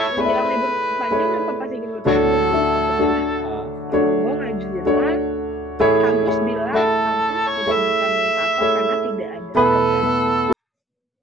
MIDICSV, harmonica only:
0, 0, Header, 1, 2, 480
1, 0, Start_track
1, 0, Key_signature, 3, "major"
1, 0, Tempo, 937500
1, 1051, Time_signature, 4, 2, 24, 8
1, 5390, End_track
2, 0, Start_track
2, 0, Title_t, "Harmonica"
2, 0, Program_c, 0, 22
2, 0, Note_on_c, 0, 73, 67
2, 107, Note_on_c, 0, 71, 69
2, 115, Note_off_c, 0, 73, 0
2, 819, Note_off_c, 0, 71, 0
2, 1063, Note_on_c, 0, 62, 60
2, 1063, Note_on_c, 0, 66, 60
2, 1063, Note_on_c, 0, 69, 86
2, 1101, Note_off_c, 0, 62, 0
2, 1103, Note_off_c, 0, 66, 0
2, 1756, Note_off_c, 0, 69, 0
2, 3457, Note_on_c, 0, 62, 47
2, 3457, Note_on_c, 0, 66, 47
2, 3457, Note_on_c, 0, 69, 67
2, 3491, Note_off_c, 0, 66, 0
2, 3495, Note_off_c, 0, 62, 0
2, 3829, Note_on_c, 0, 73, 77
2, 3837, Note_off_c, 0, 69, 0
2, 3955, Note_on_c, 0, 76, 86
2, 3962, Note_off_c, 0, 73, 0
2, 4663, Note_off_c, 0, 76, 0
2, 4898, Note_on_c, 0, 69, 93
2, 5390, Note_off_c, 0, 69, 0
2, 5390, End_track
0, 0, End_of_file